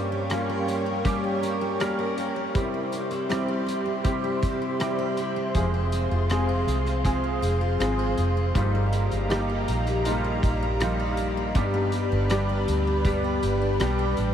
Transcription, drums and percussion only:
0.30 cross-stick, closed hi-hat
0.68 closed hi-hat
1.05 kick, closed hi-hat
1.43 closed hi-hat
1.80 cross-stick, closed hi-hat
2.18 closed hi-hat
2.55 kick, closed hi-hat
2.93 closed hi-hat
3.11 closed hi-hat
3.30 cross-stick, closed hi-hat
3.68 closed hi-hat
4.05 kick, closed hi-hat
4.43 kick, closed hi-hat
4.80 cross-stick, closed hi-hat
5.17 closed hi-hat
5.55 kick, closed hi-hat
5.92 closed hi-hat
6.30 cross-stick, closed hi-hat
6.68 closed hi-hat
6.87 cross-stick, closed hi-hat
7.05 kick, closed hi-hat
7.43 closed hi-hat
7.80 cross-stick, closed hi-hat
8.18 closed hi-hat
8.55 kick, closed hi-hat
8.93 closed hi-hat
9.11 closed hi-hat
9.30 cross-stick, closed hi-hat
9.68 closed hi-hat
9.87 cross-stick, closed hi-hat
10.05 closed hi-hat
10.43 kick, closed hi-hat
10.80 cross-stick, closed hi-hat
11.17 closed hi-hat
11.55 kick, closed hi-hat
11.92 closed hi-hat
12.30 cross-stick, closed hi-hat
12.68 closed hi-hat
13.05 kick, closed hi-hat
13.43 closed hi-hat
13.80 cross-stick, closed hi-hat
14.17 closed hi-hat

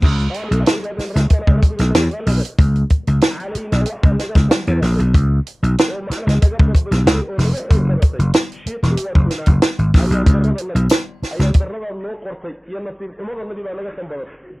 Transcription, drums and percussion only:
0.02 kick, crash
0.20 closed hi-hat
0.34 closed hi-hat
0.52 closed hi-hat
0.66 snare, closed hi-hat
0.84 closed hi-hat
0.99 snare, open hi-hat
1.16 snare, closed hi-hat
1.30 kick, closed hi-hat
1.47 kick
1.63 kick, closed hi-hat
1.79 snare, closed hi-hat
1.95 snare, closed hi-hat
2.11 closed hi-hat
2.26 open hi-hat
2.45 closed hi-hat
2.59 kick, closed hi-hat
2.76 closed hi-hat
2.90 kick, closed hi-hat
3.07 closed hi-hat
3.21 snare, closed hi-hat
3.40 closed hi-hat
3.55 closed hi-hat
3.72 snare, closed hi-hat
3.86 closed hi-hat
4.03 kick, closed hi-hat
4.19 snare, closed hi-hat
4.35 kick, snare, closed hi-hat
4.51 snare, closed hi-hat
4.67 closed hi-hat
4.82 snare, open hi-hat
5.00 closed hi-hat
5.14 kick, closed hi-hat
5.47 closed hi-hat
5.64 closed hi-hat
5.78 snare, closed hi-hat
6.11 snare, closed hi-hat
6.29 snare, closed hi-hat
6.42 kick, closed hi-hat
6.59 kick
6.75 kick, closed hi-hat
6.92 snare, closed hi-hat
7.07 snare, closed hi-hat
7.39 snare, open hi-hat
7.57 closed hi-hat
7.71 kick, closed hi-hat
8.02 kick, closed hi-hat
8.20 closed hi-hat
8.34 snare, closed hi-hat
8.52 closed hi-hat
8.67 closed hi-hat
8.83 snare, closed hi-hat
8.97 closed hi-hat
9.15 kick
9.31 snare, closed hi-hat
9.46 kick, closed hi-hat
9.62 snare, closed hi-hat
9.79 closed hi-hat
9.94 kick, snare, open hi-hat
10.12 closed hi-hat
10.26 kick, closed hi-hat
10.44 closed hi-hat
10.58 closed hi-hat
10.76 closed hi-hat
10.90 snare, closed hi-hat, tambourine
11.23 snare, open hi-hat
11.40 snare, closed hi-hat
11.54 kick, closed hi-hat

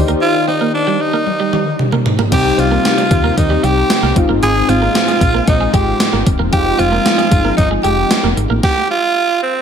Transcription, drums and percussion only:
0.08 closed hi-hat
1.27 high tom
1.53 mid tom
1.79 mid tom
1.92 mid tom
2.06 floor tom
2.19 floor tom
2.32 kick, closed hi-hat, crash
2.59 closed hi-hat
2.85 snare, closed hi-hat
2.98 closed hi-hat
3.11 kick, closed hi-hat
3.37 kick, closed hi-hat
3.64 closed hi-hat
3.90 snare, closed hi-hat
4.16 kick, closed hi-hat
4.43 closed hi-hat
4.69 closed hi-hat
4.95 snare, closed hi-hat
5.08 closed hi-hat
5.21 kick, closed hi-hat
5.47 kick, closed hi-hat
5.74 kick, closed hi-hat
6.00 snare, closed hi-hat
6.27 kick, closed hi-hat
6.53 kick, closed hi-hat
6.79 closed hi-hat
7.06 snare, closed hi-hat
7.19 closed hi-hat
7.32 kick, closed hi-hat
7.58 kick, closed hi-hat
7.84 closed hi-hat
8.11 snare, closed hi-hat
8.37 closed hi-hat
8.63 kick, snare

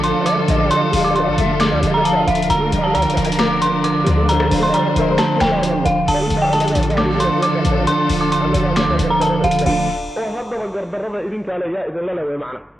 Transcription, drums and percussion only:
0.04 closed hi-hat
0.26 closed hi-hat
0.48 closed hi-hat
0.71 closed hi-hat
0.93 open hi-hat
1.16 closed hi-hat
1.38 closed hi-hat
1.60 finger snap, snare, closed hi-hat
1.83 closed hi-hat
2.05 closed hi-hat
2.28 closed hi-hat
2.35 closed hi-hat
2.42 closed hi-hat
2.50 closed hi-hat
2.72 closed hi-hat
2.95 closed hi-hat
3.02 closed hi-hat
3.10 closed hi-hat
3.17 closed hi-hat
3.25 closed hi-hat
3.32 closed hi-hat
3.39 finger snap, snare, closed hi-hat
3.62 closed hi-hat
3.84 closed hi-hat
4.07 closed hi-hat
4.29 closed hi-hat
4.40 cross-stick
4.51 open hi-hat
4.74 closed hi-hat
4.96 closed hi-hat
5.18 finger snap, snare, closed hi-hat
5.40 finger snap, snare, closed hi-hat
5.63 closed hi-hat
5.86 closed hi-hat
6.08 closed hi-hat, crash
6.30 closed hi-hat
6.53 closed hi-hat
6.60 closed hi-hat
6.68 closed hi-hat
6.75 closed hi-hat
6.83 closed hi-hat
6.90 closed hi-hat
6.97 finger snap, snare, closed hi-hat
7.20 closed hi-hat
7.42 closed hi-hat
7.65 closed hi-hat
7.87 closed hi-hat
8.10 open hi-hat
8.32 closed hi-hat
8.54 closed hi-hat
8.76 finger snap, snare, closed hi-hat
8.99 closed hi-hat
9.22 closed hi-hat
9.44 closed hi-hat
9.51 closed hi-hat
9.59 closed hi-hat
9.66 crash

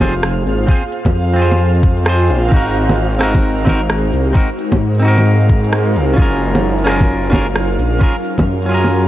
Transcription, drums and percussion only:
0.00 kick, low bongo, shaker
0.23 cross-stick
0.46 shaker
0.68 kick
0.92 shaker
1.05 kick, low bongo
1.28 shaker
1.37 shaker
1.51 low bongo
1.74 shaker
1.83 kick, shaker
1.97 shaker
2.06 cross-stick
2.29 shaker
2.52 kick
2.75 shaker
2.89 low bongo
3.12 shaker
3.21 cross-stick, shaker
3.35 kick, low bongo
3.58 shaker
3.66 kick, low bongo, shaker
3.90 cross-stick
4.12 shaker
4.35 kick
4.58 shaker
4.72 kick, low bongo
4.95 shaker
5.04 shaker
5.18 low bongo
5.41 shaker
5.49 kick, shaker
5.63 shaker
5.73 cross-stick
5.95 shaker
6.18 kick
6.41 shaker
6.55 low bongo
6.78 shaker
6.87 cross-stick, shaker
7.00 kick, low bongo
7.24 shaker
7.32 kick, low bongo, shaker
7.56 cross-stick
7.79 shaker
8.01 kick
8.24 shaker
8.38 kick, low bongo
8.62 shaker
8.70 shaker
8.84 low bongo

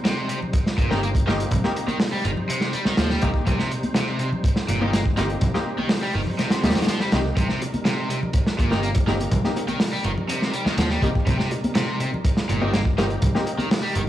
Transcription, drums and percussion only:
0.05 snare, closed hi-hat
0.29 closed hi-hat
0.42 low conga
0.53 kick, closed hi-hat
0.67 snare
0.78 kick, closed hi-hat
0.91 snare, high conga
1.03 closed hi-hat
1.15 kick, closed hi-hat
1.28 snare
1.40 closed hi-hat
1.51 kick, closed hi-hat, low conga
1.64 snare
1.76 closed hi-hat
1.88 closed hi-hat, high conga
2.00 snare, open hi-hat
2.25 closed hi-hat
2.37 low conga
2.50 closed hi-hat
2.61 snare
2.73 closed hi-hat
2.85 snare, high conga
2.97 snare, closed hi-hat
3.10 snare
3.21 kick, closed hi-hat
3.34 kick
3.46 kick, closed hi-hat, low conga
3.59 snare
3.71 closed hi-hat
3.83 closed hi-hat, high conga
3.95 snare, closed hi-hat
4.19 closed hi-hat
4.32 low conga
4.44 kick, closed hi-hat
4.56 snare
4.68 closed hi-hat
4.81 high conga
4.93 snare, closed hi-hat
5.06 kick
5.17 snare, closed hi-hat
5.30 closed hi-hat
5.41 kick, closed hi-hat, low conga
5.54 snare
5.78 high conga
5.89 snare, open hi-hat
6.27 low conga
6.39 snare, closed hi-hat
6.51 snare, closed hi-hat
6.64 snare, closed hi-hat
6.70 snare, closed hi-hat
6.75 snare, closed hi-hat, high conga
6.82 snare, closed hi-hat
6.87 snare, closed hi-hat
7.00 snare
7.12 snare, closed hi-hat
7.37 kick, closed hi-hat, low conga
7.49 snare
7.62 closed hi-hat, high bongo
7.74 closed hi-hat, high conga
7.85 snare, closed hi-hat
8.10 closed hi-hat
8.23 low conga
8.33 kick, closed hi-hat
8.46 snare
8.59 kick, closed hi-hat
8.71 snare, high bongo, high conga
8.83 closed hi-hat
8.95 kick, closed hi-hat, high bongo
9.07 snare
9.20 closed hi-hat, high bongo
9.31 kick, closed hi-hat, low conga
9.44 snare
9.56 closed hi-hat, high bongo
9.68 closed hi-hat, high conga
9.80 snare, open hi-hat
10.04 closed hi-hat
10.18 low conga
10.29 closed hi-hat
10.42 snare
10.54 closed hi-hat
10.66 snare, high conga
10.78 snare, closed hi-hat
10.90 snare, high bongo
11.02 kick, closed hi-hat, high bongo
11.15 kick
11.27 kick, closed hi-hat, low conga
11.39 snare
11.51 closed hi-hat, high bongo
11.64 closed hi-hat, high conga
11.75 snare, closed hi-hat
12.00 closed hi-hat
12.14 low conga
12.25 kick, closed hi-hat
12.37 snare
12.49 closed hi-hat
12.61 high bongo, high conga
12.73 snare, closed hi-hat
12.85 kick, high bongo
12.98 snare, closed hi-hat
13.10 closed hi-hat, high bongo
13.22 kick, closed hi-hat, low conga
13.35 snare
13.46 closed hi-hat, high bongo
13.58 closed hi-hat, high conga
13.71 snare, open hi-hat
13.95 closed hi-hat

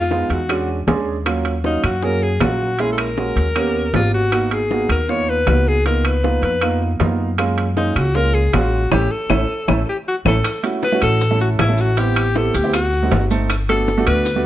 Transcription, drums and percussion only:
0.11 high bongo, low timbale
0.30 high bongo, high timbale
0.49 high bongo, high timbale, claves
0.69 high bongo
0.88 high bongo, low bongo, high timbale, low timbale
1.26 high bongo, high timbale, claves
1.45 high bongo, high timbale
1.64 high bongo, low timbale
1.84 high bongo, high timbale, claves
2.03 high bongo
2.22 high bongo
2.41 high bongo, low bongo, high timbale, low timbale, claves
2.79 high bongo, high timbale
2.98 high bongo, high timbale, claves
3.17 high bongo, low timbale
3.37 high bongo, high timbale
3.56 high bongo, high timbale, claves
3.75 high bongo
3.94 high bongo, low bongo, high timbale, low timbale
4.32 high bongo, high timbale, claves
4.51 high bongo, high timbale
4.71 high bongo, low timbale
4.90 high bongo, high timbale, claves
5.09 high bongo
5.28 high bongo
5.47 high bongo, low bongo, high timbale, low timbale, claves
5.86 high bongo, high timbale
6.05 high bongo, high timbale, claves
6.24 high bongo, low timbale
6.43 high bongo, high timbale
6.61 high bongo, high timbale, claves
6.82 high bongo
7.00 high bongo, low bongo, high timbale, low timbale
7.38 high bongo, high timbale, claves
7.58 high bongo, high timbale
7.77 high bongo, low timbale
7.96 high bongo, high timbale, claves
8.15 high bongo
8.35 high bongo
8.53 high bongo, low bongo, high timbale, low timbale, claves
8.92 low bongo, high timbale, claves
9.30 low bongo, high timbale, claves
9.68 low bongo, high timbale, claves
10.26 low bongo, high timbale, claves
10.44 high bongo, high timbale, claves, maracas
10.64 high bongo, high timbale, maracas
10.83 high bongo, low timbale, maracas
11.02 high bongo, high timbale, claves, maracas
11.21 high bongo, maracas
11.40 high bongo, maracas
11.59 high bongo, low bongo, high timbale, low timbale, claves, maracas
11.78 maracas
11.97 high bongo, high timbale, maracas
12.16 high bongo, high timbale, claves, maracas
12.35 high bongo, low timbale, maracas
12.54 high bongo, high timbale, maracas
12.73 high bongo, high timbale, claves, maracas
12.93 high bongo, maracas
13.12 high bongo, low bongo, high timbale, low timbale, maracas
13.31 maracas
13.50 high bongo, high timbale, claves, maracas
13.69 high bongo, high timbale, maracas
13.88 high bongo, low timbale, maracas
14.07 high bongo, high timbale, claves, maracas
14.26 high bongo, maracas

